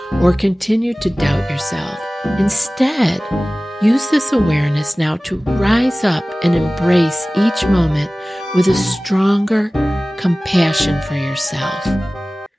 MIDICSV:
0, 0, Header, 1, 5, 480
1, 0, Start_track
1, 0, Key_signature, -3, "minor"
1, 0, Tempo, 531915
1, 1059, Time_signature, 4, 2, 24, 8
1, 3464, Tempo, 539084
1, 7304, Tempo, 529101
1, 11218, End_track
2, 0, Start_track
2, 0, Title_t, "Violin section"
2, 0, Program_c, 0, 48
2, 7550, Note_on_c, 0, 86, 89
2, 7773, Note_off_c, 0, 86, 0
2, 7791, Note_on_c, 0, 83, 77
2, 8030, Note_off_c, 0, 83, 0
2, 8037, Note_on_c, 0, 79, 64
2, 8391, Note_off_c, 0, 79, 0
2, 11218, End_track
3, 0, Start_track
3, 0, Title_t, "Bandoneon"
3, 0, Program_c, 1, 23
3, 0, Note_on_c, 1, 68, 48
3, 0, Note_on_c, 1, 72, 46
3, 306, Note_off_c, 1, 68, 0
3, 308, Note_off_c, 1, 72, 0
3, 847, Note_on_c, 1, 75, 72
3, 949, Note_off_c, 1, 75, 0
3, 1074, Note_on_c, 1, 71, 64
3, 1075, Note_on_c, 1, 74, 65
3, 1083, Note_on_c, 1, 77, 86
3, 1443, Note_off_c, 1, 77, 0
3, 1446, Note_on_c, 1, 79, 78
3, 1546, Note_off_c, 1, 79, 0
3, 1562, Note_on_c, 1, 83, 69
3, 1611, Note_off_c, 1, 83, 0
3, 1673, Note_on_c, 1, 80, 72
3, 1779, Note_off_c, 1, 80, 0
3, 1780, Note_off_c, 1, 74, 0
3, 1783, Note_off_c, 1, 71, 0
3, 1793, Note_on_c, 1, 74, 61
3, 1797, Note_on_c, 1, 71, 61
3, 1798, Note_on_c, 1, 79, 83
3, 2237, Note_off_c, 1, 79, 0
3, 2269, Note_on_c, 1, 77, 65
3, 2322, Note_off_c, 1, 77, 0
3, 2382, Note_off_c, 1, 74, 0
3, 2384, Note_off_c, 1, 71, 0
3, 2392, Note_on_c, 1, 79, 66
3, 2395, Note_on_c, 1, 74, 52
3, 2398, Note_on_c, 1, 71, 46
3, 2723, Note_off_c, 1, 79, 0
3, 2755, Note_on_c, 1, 77, 67
3, 2806, Note_off_c, 1, 77, 0
3, 2877, Note_on_c, 1, 75, 69
3, 2879, Note_on_c, 1, 72, 53
3, 2881, Note_on_c, 1, 68, 51
3, 2954, Note_off_c, 1, 74, 0
3, 2955, Note_off_c, 1, 71, 0
3, 4395, Note_off_c, 1, 75, 0
3, 4396, Note_off_c, 1, 72, 0
3, 4397, Note_off_c, 1, 68, 0
3, 4672, Note_on_c, 1, 74, 58
3, 4780, Note_off_c, 1, 74, 0
3, 4910, Note_on_c, 1, 75, 72
3, 4918, Note_on_c, 1, 67, 54
3, 4918, Note_on_c, 1, 70, 54
3, 5274, Note_on_c, 1, 79, 71
3, 5281, Note_off_c, 1, 75, 0
3, 5383, Note_off_c, 1, 79, 0
3, 5400, Note_on_c, 1, 82, 71
3, 5506, Note_on_c, 1, 80, 67
3, 5507, Note_off_c, 1, 82, 0
3, 5561, Note_off_c, 1, 80, 0
3, 5633, Note_off_c, 1, 70, 0
3, 5640, Note_on_c, 1, 79, 82
3, 5643, Note_on_c, 1, 75, 58
3, 5647, Note_on_c, 1, 70, 59
3, 5840, Note_off_c, 1, 67, 0
3, 6101, Note_off_c, 1, 79, 0
3, 6104, Note_off_c, 1, 75, 0
3, 6110, Note_on_c, 1, 82, 79
3, 6115, Note_on_c, 1, 79, 54
3, 6117, Note_on_c, 1, 75, 51
3, 6444, Note_off_c, 1, 82, 0
3, 6472, Note_on_c, 1, 80, 67
3, 6525, Note_off_c, 1, 80, 0
3, 6563, Note_off_c, 1, 70, 0
3, 6580, Note_off_c, 1, 79, 0
3, 6591, Note_on_c, 1, 71, 55
3, 6593, Note_on_c, 1, 74, 55
3, 6594, Note_on_c, 1, 79, 75
3, 6797, Note_off_c, 1, 75, 0
3, 6926, Note_off_c, 1, 79, 0
3, 6953, Note_on_c, 1, 77, 65
3, 7063, Note_off_c, 1, 71, 0
3, 7065, Note_off_c, 1, 74, 0
3, 7073, Note_off_c, 1, 77, 0
3, 7074, Note_on_c, 1, 67, 40
3, 7077, Note_on_c, 1, 71, 45
3, 7079, Note_on_c, 1, 74, 57
3, 7518, Note_off_c, 1, 74, 0
3, 7995, Note_off_c, 1, 67, 0
3, 7996, Note_off_c, 1, 71, 0
3, 8505, Note_on_c, 1, 74, 68
3, 8613, Note_off_c, 1, 74, 0
3, 8744, Note_on_c, 1, 75, 83
3, 8749, Note_on_c, 1, 67, 59
3, 9078, Note_off_c, 1, 75, 0
3, 9110, Note_on_c, 1, 79, 81
3, 9230, Note_off_c, 1, 79, 0
3, 9234, Note_on_c, 1, 82, 75
3, 9285, Note_off_c, 1, 82, 0
3, 9356, Note_on_c, 1, 80, 74
3, 9407, Note_off_c, 1, 80, 0
3, 9469, Note_on_c, 1, 79, 91
3, 9475, Note_on_c, 1, 74, 64
3, 9476, Note_on_c, 1, 75, 58
3, 9670, Note_off_c, 1, 67, 0
3, 9914, Note_off_c, 1, 79, 0
3, 9948, Note_off_c, 1, 75, 0
3, 9952, Note_off_c, 1, 74, 0
3, 9956, Note_on_c, 1, 82, 82
3, 9961, Note_on_c, 1, 75, 61
3, 9965, Note_on_c, 1, 74, 58
3, 10284, Note_off_c, 1, 82, 0
3, 10313, Note_on_c, 1, 80, 65
3, 10364, Note_off_c, 1, 80, 0
3, 10426, Note_off_c, 1, 75, 0
3, 10439, Note_on_c, 1, 72, 57
3, 10439, Note_on_c, 1, 79, 80
3, 10440, Note_on_c, 1, 75, 56
3, 10636, Note_off_c, 1, 74, 0
3, 10766, Note_off_c, 1, 79, 0
3, 10806, Note_on_c, 1, 77, 64
3, 10855, Note_off_c, 1, 77, 0
3, 10909, Note_off_c, 1, 72, 0
3, 10909, Note_off_c, 1, 75, 0
3, 10921, Note_on_c, 1, 67, 42
3, 10922, Note_on_c, 1, 75, 56
3, 10923, Note_on_c, 1, 72, 44
3, 11218, Note_off_c, 1, 67, 0
3, 11218, Note_off_c, 1, 72, 0
3, 11218, Note_off_c, 1, 75, 0
3, 11218, End_track
4, 0, Start_track
4, 0, Title_t, "Nylon-string guitar"
4, 0, Program_c, 2, 24
4, 102, Note_on_c, 2, 48, 66
4, 107, Note_on_c, 2, 53, 66
4, 107, Note_on_c, 2, 56, 67
4, 109, Note_on_c, 2, 60, 72
4, 113, Note_on_c, 2, 65, 66
4, 183, Note_off_c, 2, 48, 0
4, 185, Note_off_c, 2, 53, 0
4, 185, Note_off_c, 2, 56, 0
4, 186, Note_off_c, 2, 60, 0
4, 188, Note_off_c, 2, 65, 0
4, 1054, Note_on_c, 2, 55, 73
4, 1060, Note_on_c, 2, 59, 78
4, 1065, Note_on_c, 2, 65, 76
4, 1138, Note_off_c, 2, 55, 0
4, 1141, Note_off_c, 2, 59, 0
4, 1143, Note_off_c, 2, 65, 0
4, 2021, Note_on_c, 2, 55, 64
4, 2028, Note_on_c, 2, 59, 76
4, 2032, Note_on_c, 2, 65, 71
4, 2102, Note_off_c, 2, 55, 0
4, 2105, Note_off_c, 2, 59, 0
4, 2107, Note_off_c, 2, 65, 0
4, 2988, Note_on_c, 2, 51, 64
4, 2990, Note_on_c, 2, 56, 64
4, 2994, Note_on_c, 2, 60, 69
4, 2996, Note_on_c, 2, 63, 69
4, 2998, Note_on_c, 2, 68, 75
4, 3066, Note_off_c, 2, 51, 0
4, 3068, Note_off_c, 2, 56, 0
4, 3069, Note_off_c, 2, 60, 0
4, 3071, Note_off_c, 2, 63, 0
4, 3072, Note_off_c, 2, 68, 0
4, 3947, Note_on_c, 2, 51, 57
4, 3952, Note_on_c, 2, 56, 63
4, 3955, Note_on_c, 2, 60, 70
4, 3956, Note_on_c, 2, 68, 65
4, 3957, Note_on_c, 2, 63, 68
4, 4025, Note_off_c, 2, 51, 0
4, 4028, Note_off_c, 2, 56, 0
4, 4029, Note_off_c, 2, 60, 0
4, 4030, Note_off_c, 2, 63, 0
4, 4030, Note_off_c, 2, 68, 0
4, 4906, Note_on_c, 2, 48, 64
4, 4910, Note_on_c, 2, 51, 71
4, 4910, Note_on_c, 2, 58, 73
4, 4914, Note_on_c, 2, 60, 65
4, 4915, Note_on_c, 2, 67, 74
4, 4988, Note_off_c, 2, 48, 0
4, 4990, Note_off_c, 2, 51, 0
4, 4990, Note_off_c, 2, 58, 0
4, 4992, Note_off_c, 2, 60, 0
4, 4992, Note_off_c, 2, 67, 0
4, 5871, Note_on_c, 2, 51, 63
4, 5873, Note_on_c, 2, 48, 66
4, 5875, Note_on_c, 2, 58, 70
4, 5879, Note_on_c, 2, 60, 77
4, 5879, Note_on_c, 2, 67, 73
4, 5952, Note_off_c, 2, 48, 0
4, 5952, Note_off_c, 2, 51, 0
4, 5953, Note_off_c, 2, 58, 0
4, 5955, Note_off_c, 2, 60, 0
4, 5955, Note_off_c, 2, 67, 0
4, 6825, Note_on_c, 2, 47, 76
4, 6829, Note_on_c, 2, 50, 68
4, 6831, Note_on_c, 2, 55, 69
4, 6834, Note_on_c, 2, 59, 74
4, 6836, Note_on_c, 2, 67, 73
4, 6908, Note_off_c, 2, 47, 0
4, 6910, Note_off_c, 2, 50, 0
4, 6911, Note_off_c, 2, 55, 0
4, 6912, Note_off_c, 2, 59, 0
4, 6913, Note_off_c, 2, 67, 0
4, 7790, Note_on_c, 2, 47, 67
4, 7793, Note_on_c, 2, 55, 67
4, 7794, Note_on_c, 2, 50, 63
4, 7798, Note_on_c, 2, 59, 77
4, 7798, Note_on_c, 2, 67, 66
4, 7870, Note_off_c, 2, 47, 0
4, 7872, Note_off_c, 2, 50, 0
4, 7872, Note_off_c, 2, 55, 0
4, 7874, Note_off_c, 2, 59, 0
4, 7874, Note_off_c, 2, 67, 0
4, 8744, Note_on_c, 2, 48, 78
4, 8747, Note_on_c, 2, 51, 77
4, 8751, Note_on_c, 2, 55, 75
4, 8752, Note_on_c, 2, 62, 85
4, 8753, Note_on_c, 2, 67, 82
4, 8825, Note_off_c, 2, 48, 0
4, 8826, Note_off_c, 2, 51, 0
4, 8829, Note_off_c, 2, 55, 0
4, 8829, Note_off_c, 2, 62, 0
4, 8830, Note_off_c, 2, 67, 0
4, 9704, Note_on_c, 2, 48, 61
4, 9706, Note_on_c, 2, 51, 71
4, 9707, Note_on_c, 2, 55, 66
4, 9711, Note_on_c, 2, 62, 71
4, 9712, Note_on_c, 2, 67, 78
4, 9785, Note_off_c, 2, 48, 0
4, 9786, Note_off_c, 2, 51, 0
4, 9786, Note_off_c, 2, 55, 0
4, 9789, Note_off_c, 2, 62, 0
4, 9789, Note_off_c, 2, 67, 0
4, 10660, Note_on_c, 2, 55, 69
4, 10661, Note_on_c, 2, 48, 69
4, 10665, Note_on_c, 2, 60, 79
4, 10668, Note_on_c, 2, 63, 69
4, 10670, Note_on_c, 2, 67, 78
4, 10741, Note_off_c, 2, 55, 0
4, 10742, Note_off_c, 2, 48, 0
4, 10744, Note_off_c, 2, 60, 0
4, 10745, Note_off_c, 2, 63, 0
4, 10746, Note_off_c, 2, 67, 0
4, 11218, End_track
5, 0, Start_track
5, 0, Title_t, "Upright bass"
5, 0, Program_c, 3, 32
5, 104, Note_on_c, 3, 36, 81
5, 304, Note_off_c, 3, 36, 0
5, 879, Note_on_c, 3, 28, 47
5, 937, Note_off_c, 3, 28, 0
5, 942, Note_on_c, 3, 29, 56
5, 996, Note_off_c, 3, 29, 0
5, 1001, Note_on_c, 3, 30, 60
5, 1056, Note_off_c, 3, 30, 0
5, 1061, Note_on_c, 3, 31, 81
5, 1263, Note_off_c, 3, 31, 0
5, 2025, Note_on_c, 3, 38, 84
5, 2225, Note_off_c, 3, 38, 0
5, 2985, Note_on_c, 3, 32, 72
5, 3186, Note_off_c, 3, 32, 0
5, 3944, Note_on_c, 3, 39, 77
5, 4144, Note_off_c, 3, 39, 0
5, 4734, Note_on_c, 3, 33, 36
5, 4788, Note_off_c, 3, 33, 0
5, 4793, Note_on_c, 3, 34, 48
5, 4843, Note_off_c, 3, 34, 0
5, 4848, Note_on_c, 3, 35, 53
5, 4904, Note_off_c, 3, 35, 0
5, 4909, Note_on_c, 3, 36, 76
5, 5111, Note_off_c, 3, 36, 0
5, 5874, Note_on_c, 3, 31, 81
5, 6074, Note_off_c, 3, 31, 0
5, 6825, Note_on_c, 3, 35, 74
5, 7028, Note_off_c, 3, 35, 0
5, 7785, Note_on_c, 3, 35, 85
5, 7988, Note_off_c, 3, 35, 0
5, 8746, Note_on_c, 3, 36, 81
5, 8947, Note_off_c, 3, 36, 0
5, 9705, Note_on_c, 3, 31, 77
5, 9907, Note_off_c, 3, 31, 0
5, 10661, Note_on_c, 3, 31, 76
5, 10863, Note_off_c, 3, 31, 0
5, 11218, End_track
0, 0, End_of_file